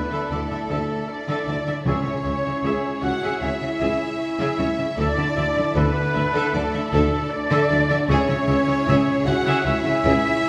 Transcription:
Already playing: french horn section B3, string section E4 A4 D5 E5, violin section B4, trumpet section B4, flute B4
0.11 cello section D3, viola section A4 E5, violin section A4
0.30 double bass section D2, tuba D2, cello section D3, french horn section A3, violin section A4 D5, flute A4, trumpet section A4, viola section D5 E5
0.50 cello section D3, viola section E5, violin section E5
0.69 double bass section D2, tuba D2, cello section D3, viola section A4 E5, violin section A4
1.07 french horn section D4, flute D5, violin section D5, trumpet section D5
1.28 cello section D3, viola section A4 E5, violin section A4
1.47 double bass section D2, tuba D2, cello section D3, viola section D5 E5, violin section D5
1.67 cello section D3, viola section E5, violin section E5
1.85 double bass section C#2, tuba C#2, timpani C#3, cello section C#3, french horn section C#4, string section E4 G#4 C#5 E5, viola section G#4 E5, violin section G#4 C#5, flute C#5, trumpet section C#5
2.05 cello section C#3, violin section C#5, viola section C#5 E5
2.24 tuba C#2, double bass section C#2, cello section C#3, violin section E5, viola section E5
2.44 cello section C#3, violin section C#5, viola section C#5 E5
2.63 double bass section C#2, tuba C#2, cello section C#3, violin section G#4, viola section G#4 E5
3.02 tuba C#2, double bass section C#2, cello section C#3, french horn section F#4, violin section E5 F#5, viola section E5, trumpet section F#5, flute F#5
3.22 cello section C#3, viola section G#4 E5, violin section G#4
3.41 tuba C#2, double bass section C#2, cello section C#3, french horn section E4, violin section C#5 E5, viola section C#5 E5, flute E5, trumpet section E5
3.61 cello section C#3, viola section E5, violin section E5
3.80 tuba C#2, double bass section C#2, cello section C#3, viola section G#4 E5, violin section G#4
4.39 cello section C#3, viola section G#4 E5, violin section G#4
4.58 tuba C#2, double bass section C#2, cello section C#3, viola section C#5 E5, violin section C#5
4.78 cello section C#3, viola section E5, violin section E5
4.97 tuba D2, double bass section D2, cello section D3, french horn section D4, violin section A4 D5, string section A4 D5, viola section A4 E5, flute D5, trumpet section D5
5.17 cello section D3, violin section D5, viola section D5 E5
5.36 tuba D2, double bass section D2, cello section D3, violin section E5, viola section E5
5.54 cello section D3, violin section D5, viola section D5 E5
5.74 tuba D2, double bass section D2, cello section D3, french horn section B3, violin section A4 B4, viola section A4 E5, flute B4, trumpet section B4
6.14 tuba D2, double bass section D2, cello section D3, violin section E5, viola section E5
6.34 cello section D3, violin section A4, viola section A4 E5
6.53 tuba D2, double bass section D2, cello section D3, french horn section A3, trumpet section A4, violin section A4 D5, flute A4, viola section D5 E5
6.73 cello section D3, viola section E5, violin section E5
6.92 tuba D2, double bass section D2, cello section D3, viola section A4 E5, violin section A4
7.30 french horn section D4, flute D5, violin section D5, trumpet section D5
7.51 cello section D3, viola section A4 E5, violin section A4
7.70 tuba D2, double bass section D2, cello section D3, violin section D5, viola section D5 E5
7.88 cello section D3, viola section E5, violin section E5
8.08 double bass section C#2, tuba C#2, cello section C#3, french horn section C#4, string section E4 G#4 C#5 E5, viola section G#4 E5, violin section G#4 C#5, flute C#5, trumpet section C#5
8.29 cello section C#3, viola section C#5 E5, violin section C#5
8.47 double bass section C#2, tuba C#2, cello section C#3, viola section E5, violin section E5
8.67 cello section C#3, viola section C#5 E5, violin section C#5
8.87 double bass section C#2, tuba C#2, cello section C#3, viola section G#4 E5, violin section G#4
9.24 double bass section C#2, tuba C#2, cello section C#3, french horn section F#4, viola section E5, violin section E5 F#5, flute F#5, trumpet section F#5
9.45 cello section C#3, viola section G#4 E5, violin section G#4
9.64 double bass section C#2, tuba C#2, cello section C#3, french horn section E4, viola section C#5 E5, violin section C#5 E5, flute E5, trumpet section E5
9.85 cello section C#3, viola section E5, violin section E5
10.04 double bass section C#2, tuba C#2, cello section C#3, viola section G#4 E5, violin section G#4

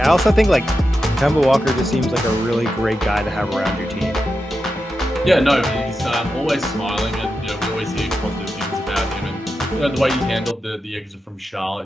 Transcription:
Already playing: string section E3 B3 E4 G4
0.04 nylon-string guitar A3, djembe tone, low conga, maracas
0.19 clap, closed hi-hat, djembe bass, maracas
0.29 nylon-string guitar G4, kick, muted conga, high conga, maracas
0.44 closed hi-hat, djembe tone, low conga, maracas
0.54 nylon-string guitar E3, maracas
0.68 sub bass A1, clap, closed hi-hat, high conga, maracas
0.79 nylon-string guitar E3, kick, maracas
0.93 closed hi-hat, djembe slap, djembe tone, maracas
1.04 sub bass A2, nylon-string guitar B3, clap, high conga, djembe bass, maracas
1.17 closed hi-hat, djembe slap, muted conga, maracas
1.28 nylon-string guitar A3, djembe tone, low conga, maracas
1.43 djembe slap, maracas
1.53 nylon-string guitar A3, muted conga, high conga, maracas
1.68 clap, closed hi-hat, low conga, maracas
1.78 nylon-string guitar A3, high tom, djembe tone, maracas
1.92 closed hi-hat, high tom, muted conga, maracas
2.03 nylon-string guitar E4, high conga, low conga, maracas
2.17 clap, closed hi-hat, mid tom, djembe tone, maracas
2.27 string section A3 E4 B4 C5, nylon-string guitar A3, muted conga, djembe tone, high conga
2.53 nylon-string guitar A3, open hi-hat
2.66 clap, high conga
2.77 nylon-string guitar G4, muted conga, djembe tone
2.92 djembe slap
3.02 nylon-string guitar E3, clap, open hi-hat, high conga, djembe bass
3.16 muted conga, djembe slap, djembe tone
3.27 nylon-string guitar E3
3.40 low conga
3.51 nylon-string guitar C4, flute E5, open hi-hat, muted conga
3.66 clap, djembe slap, high conga, djembe tone
3.76 nylon-string guitar A3
3.91 muted conga, high conga
4.01 nylon-string guitar A3, flute E5, open hi-hat, djembe tone, low conga
4.16 flute E5, clap, djembe bass
4.26 nylon-string guitar G4, string section A4, muted conga, high conga
4.51 nylon-string guitar E3, open hi-hat, djembe tone
4.65 clap, high conga
4.76 nylon-string guitar E3, muted conga
4.90 djembe slap, djembe tone
5.00 nylon-string guitar C4, clap, open hi-hat, djembe bass
5.15 flute C5, muted conga, djembe slap
5.25 nylon-string guitar A3, low conga
5.40 djembe tone
5.50 nylon-string guitar A3, open hi-hat, muted conga, high conga
5.64 flute E5, clap, low conga
5.75 nylon-string guitar G4, djembe tone
5.88 muted conga
6.00 nylon-string guitar E3, flute G5, open hi-hat, high conga, low conga
6.14 flute G5, clap, open hi-hat
6.24 string section A2 E3 B3 E4 G4, nylon-string guitar E3, muted conga, djembe tone, high conga
6.49 nylon-string guitar B3, open hi-hat
6.64 clap, djembe tone, high conga
6.74 nylon-string guitar A3, muted conga
6.89 djembe slap
6.98 nylon-string guitar A3, clap, open hi-hat, high conga, djembe bass
7.13 muted conga, djembe slap, djembe tone
7.23 nylon-string guitar G4
7.38 low conga
7.48 nylon-string guitar E3, open hi-hat, muted conga, djembe tone
7.62 clap, djembe slap, high conga
7.73 nylon-string guitar E3
7.87 muted conga, high conga
7.97 nylon-string guitar B3, open hi-hat, djembe tone, low conga
8.12 clap, djembe bass
8.22 nylon-string guitar A3, muted conga, high conga
8.37 djembe tone
8.47 nylon-string guitar A3, open hi-hat
8.62 clap, high conga
8.72 nylon-string guitar G4, muted conga
8.87 djembe slap, djembe tone
8.97 nylon-string guitar E3, clap, open hi-hat, djembe bass
9.11 djembe slap, muted conga
9.22 nylon-string guitar E3, djembe tone, low conga
9.46 nylon-string guitar B3, open hi-hat, muted conga, high conga
9.61 clap, low conga
9.71 nylon-string guitar A3, djembe tone
9.85 muted conga
9.96 nylon-string guitar A3, open hi-hat, high conga, low conga
10.10 clap, open hi-hat, djembe tone
10.20 string section A3 B4 C5, nylon-string guitar G4, muted conga, djembe tone, high conga, maracas
10.36 maracas
10.46 nylon-string guitar E3, open hi-hat, maracas

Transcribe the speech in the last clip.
I also think like Kemba Walker just seems like a really great guy to have around your team. Yeah, no, but he's um, always smiling, and you know we always hear positive things about him, and you know the way he handled the the exit from Charlotte.